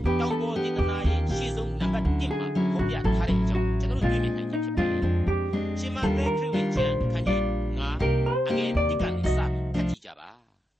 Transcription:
<<
  \new Staff \with { instrumentName = "Hollow-body jazz guitar" } { \time 4/4 \key bes \major \tempo 4 = 121 g'8 a'4 g'2 r8 | r8 aes'4 fis'8 a'4 fis'4 | f'4 ees'8 f'4 g'4 r8 | a'8 bes'4 c''4 d''4. |
bes'8 c''4 d''4 ees''4. | }
  \new Staff \with { instrumentName = "Nylon-string guitar" } { \time 4/4 \key bes \major << { <b d' g'>4 <b d' g'>4 <des' f' g'>8 <des' f' g'>4 <ges des' e'>8~ | <ges des' e'>4 <fis cis' e'>8 r8 <fis cis' e'>8 <fis cis' e'>4. | <aes c' d'>4 r8 <aes c' d'>8 <aes c' d'>4 <aes c' d'>4 | <g d' f'>8 r8 <g d' f'>4. <g d' f'>4. |
<bes ees' g'>8 r8 <bes ees' g'>4 <a ees' ges'>8 <a ees' ges'>4 <f a d'>8 | } \\ { e2 ees2 | d2 a,2 | bes,2 f2 | ees2 bes,2 |
c2 f2 | } >> }
  \new Staff \with { instrumentName = "Upright bass" } { \clef bass \time 4/4 \key bes \major e,8 r4 e,8 ees,8 bes,,4. | d,8 r4 a,,8 a,,8 a,,4. | bes,,8 r4 f,8 f,8 f,4. | ees,8 r4 bes,,8 bes,,8 bes,,4. |
c,8 r4 ees,8 f,8 c,4. | }
>>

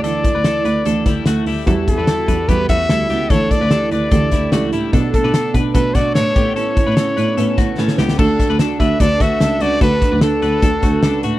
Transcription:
<<
  \new Staff \with { instrumentName = "Trumpet" } { \time 4/4 \key d \major \tempo 4 = 147 d''2. r4 | r8 a'4. b'8 e''4. | cis''8 d''4 d''2 r8 | r8 a'4 r8 b'8 d''8 cis''4 |
cis''2. r4 | a'4 r8 e''8 d''8 e''4 d''8 | b'4 a'2~ a'8 r8 | }
  \new Staff \with { instrumentName = "Synth keys" } { \time 4/4 \key d \major r1 | <e' fis' g'>8 r8 <e' fis' g'>8 r8 <e' fis' a'>8 r8 <e' fis' a'>8 r8 | <d' e' a'>8 r8 <d' e' g'>8 r8 <d' e' g'>8 r8 <d' e' g'>8 r8 | <b d' a'>8 r8 <b d' a'>8 r8 <b d' fis'>8 r8 <b d' b'>8 <b cis' a'>8~ |
<b cis' a'>8 r8 <b cis' a'>8 r8 <b cis' b'>8 r8 <b cis' a'>8 r8 | <d' fis' a'>8 r8 <d' fis' a'>8 <d' fis' a'>8 <d' fis' b'>8 r8 <d' fis' a'>8 r8 | <d' fis' b'>8 r8 <d' fis' a'>8 <d' fis' b'>8 <d' fis' a'>8 r8 <d' fis' b'>8 r8 | }
  \new Staff \with { instrumentName = "Clean electric guitar" } { \time 4/4 \key d \major <d' a'>8. <d' b'>16 <d' a'>8 <d' b'>8 <d' a'>8 <g e'>8 <a fis'>8 <g e'>8 | <e' a'>8. <d' b'>16 <e' a'>8 <d' b'>8 <b g'>8 <a fis'>8 <e' a'>8 <b g'>8 | <d' a'>8. <d' b'>16 <d' a'>8 <d' b'>8 <d' a'>8 <g e'>8 <a fis'>8 <g e'>8 | <d' a'>8. <d' b'>16 <d' a'>8 <d' b'>8 <d' a'>8 <a fis'>8 <d' a'>8 <b g'>8 |
<cis' a'>8. <d' b'>16 <cis' a'>8 <d' b'>8 <cis' a'>8 <a fis'>8 <cis' a'>8 <b g'>8 | <d' a'>8. <d' b'>16 <d' a'>8 <d' b'>8 <d' a'>8 <a fis'>8 <d' a'>8 <a fis'>8 | <d' a'>8. <d' b'>16 <d' a'>8 <d' b'>8 <d' a'>8 <a fis'>8 <d' a'>8 <a fis'>8 | }
  \new Staff \with { instrumentName = "Steel-string acoustic guitar" } { \time 4/4 \key d \major <d e a e' a'>8 <a e' a'>8 <e a e' a'>8 <a e' a'>8 <d e a e' a'>8 <a e' a'>8 <e a e' a'>8 <a e' a'>8 | <e g b e' fis'>8 <b e' fis'>8 <g b e' fis'>8 <b e' fis'>8 <e g b e' fis'>8 <b e' fis'>8 <g b e' fis'>8 <b e' fis'>8 | <d e a e' a'>8 <a e' a'>8 <e a e' a'>8 <a e' a'>8 <d e a e' a'>8 <a e'>8 <e a e' a'>8 <a e' a'>8 | <b, fis a d' a'>8 <a d' a'>8 <fis a d'>8 <a d' a'>8 <b, fis a d' a'>8 <a d' a'>8 <fis a d' a'>8 <cis' e' b'>8 |
<a cis' e' b'>8 <cis' e' b'>8 <a cis' e' b'>8 <cis' e' b'>8 <a cis' e' b'>8 <cis' e' b'>8 <a cis' e' b'>8 <cis' e' b'>8 | <d a d' fis' a'>8 <d' fis' a'>8 <a d' fis' a'>8 <d' fis' a'>8 <d a d' fis' a'>8 <d' fis' a'>8 <a d' fis' a'>8 <d' fis' a'>8 | <d a d' fis' a'>8 <d' fis' a'>8 <a d' fis' a'>8 <d' fis' a'>8 <d a d' fis' a'>8 <d' fis' a'>8 <a d' fis' a'>8 <d' fis' a'>8 | }
  \new Staff \with { instrumentName = "Cello" } { \clef bass \time 4/4 \key d \major d,8 r16 d,8 r16 d,8 d,8 d,8 d,8 d,8 | e,8 r16 e,8 r16 e,8 e,8 e,8 d,8 cis,8 | d,8 r16 d,8 r16 d,8 d,8 d,8 cis,8 a,8 | b,8 r16 b,8 r16 b,8 b,8 b,8 a,8 a,8~ |
a,8 r16 a,8 r16 a,8 a,8 a,8 a,8 cis,8 | d,8 r16 d,8 r16 d,8 d,8 d,8 cis,8 cis,8 | d,8 r16 d,8 r16 d,8 d,8 d,8 cis,8 a,8 | }
  \new DrumStaff \with { instrumentName = "Drums" } \drummode { \time 4/4 hh8 <hh bd>8 <hh sn>8 hh8 hh8 <hh bd sn>8 <hh sn>8 hho8 | <hh bd>8 <hh bd>8 <hh sn>8 <hh bd>8 <hh bd>8 <hh bd>8 <hh sn>8 hh8 | <hh bd>8 <hh bd>8 <hh sn>8 hh8 <hh bd>8 <hh bd sn>8 <hh sn>8 hh8 | <hh bd>8 <hh bd>8 <hh sn>8 <hh bd>8 <hh bd>8 <hh bd sn>8 <hh sn>8 <hh bd>8 |
hh8 <hh bd>8 <hh sn>8 hh8 hh8 <hh bd sn>8 sn16 sn16 sn16 sn16 | <cymc bd>8 <hh bd>8 <hh sn>8 <hh bd>8 <hh bd>8 <hh bd sn>8 <hh sn>8 hh8 | <hh bd>8 <hh bd>8 <hh sn>8 hh8 <hh bd>8 <hh bd>8 <hh sn>8 hh8 | }
>>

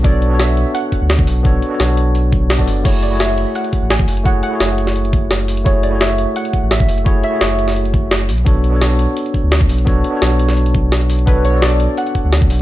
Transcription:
<<
  \new Staff \with { instrumentName = "Synth pluck" } { \time 4/4 \key fis \minor \tempo 4 = 171 d''4 e''4 fis''2~ | fis''2. r4 | cis''8 d''8 e''4 fis''4 gis''4 | fis''8 fis''4 r2 r8 |
cis''8 d''8 e''4 fis''4 e''4 | cis''8 e''4 r2 r8 | r1 | r1 |
b'8 cis''8 d''4 fis''2 | }
  \new Staff \with { instrumentName = "Tine electric piano" } { \time 4/4 \key fis \minor <b d' fis' a' cis''>8. <b d' fis' a' cis''>2.~ <b d' fis' a' cis''>16 | <b d' fis' a' cis''>8. <b d' fis' a' cis''>2~ <b d' fis' a' cis''>8 <b d' fis' a' d''>16 r8 | <a e' fis' gis' cis''>8. <a e' fis' gis' cis''>2.~ <a e' fis' gis' cis''>16 | <a e' fis' gis' cis''>8. <a e' fis' gis' cis''>2.~ <a e' fis' gis' cis''>16 |
<a e' fis' gis' cis''>8. <a e' fis' gis' cis''>2.~ <a e' fis' gis' cis''>16 | <a e' fis' gis' cis''>8. <a e' fis' gis' cis''>2~ <a e' fis' gis' cis''>8. r8 | <b d' fis' a' cis''>8. <b d' fis' a' cis''>2.~ <b d' fis' a' cis''>16 | <b d' fis' a' cis''>8. <b d' fis' a' cis''>2.~ <b d' fis' a' cis''>16 |
<b d' fis' a' cis''>8. <b d' fis' a' d''>2.~ <b d' fis' a' d''>16 | }
  \new Staff \with { instrumentName = "Sub bass" } { \clef bass \time 4/4 \key fis \minor b,,4.~ b,,16 r4 d,8. b,,8~ | b,,8 r8 b,,2~ b,,8 fis,,8 | fis,,4.~ fis,,16 r4 a,,8. fis,,8~ | fis,,8 r8 fis,,2. |
fis,,4.~ fis,,16 r4 a,,8. fis,,8~ | fis,,8 r8 fis,,2~ fis,,8 b,,8 | b,,4.~ b,,16 r4 d,8. b,,8~ | b,,8 r8 b,,2. |
b,,4.~ b,,16 r4 d,8. b,,8 | }
  \new DrumStaff \with { instrumentName = "Drums" } \drummode { \time 4/4 <hh bd>8 hh8 <hh sn>8 hh8 hh8 <hh bd>8 <hh sn>16 bd16 hho8 | <hh bd>8 hh8 <hh sn>8 hh8 hh8 <hh bd>8 <hh sn>16 bd16 hho8 | <cymc hh bd>8 hh8 <hh sn>8 hh8 hh16 hh16 <hh bd>8 <hh sn>16 <hh bd>16 hho16 hh16 | <hh bd>8 hh8 <hh sn>8 hh16 sn16 hh16 hh16 <hh bd>8 <hh sn>16 hh16 hho16 hh16 |
<hh bd>8 hh8 <hh sn>8 hh8 hh16 hh16 <hh bd>8 <hh sn>16 <hh bd>16 hho16 hh16 | <hh bd>8 hh8 <hh sn>8 hh16 sn16 hh16 hh16 <hh bd>8 <hh sn>16 hh16 hho16 hh16 | <hh bd>8 hh8 <hh sn>8 hh8 hh16 hh16 <hh bd>8 <hh sn>16 <hh bd>16 hho16 hh16 | <hh bd>8 hh8 <hh sn>8 hh16 sn16 hh16 hh16 <hh bd>8 <hh sn>16 hh16 hho16 hh16 |
<hh bd>8 hh8 <hh sn>8 hh8 hh16 hh16 <hh bd>8 <hh sn>16 <hh bd>16 hho8 | }
>>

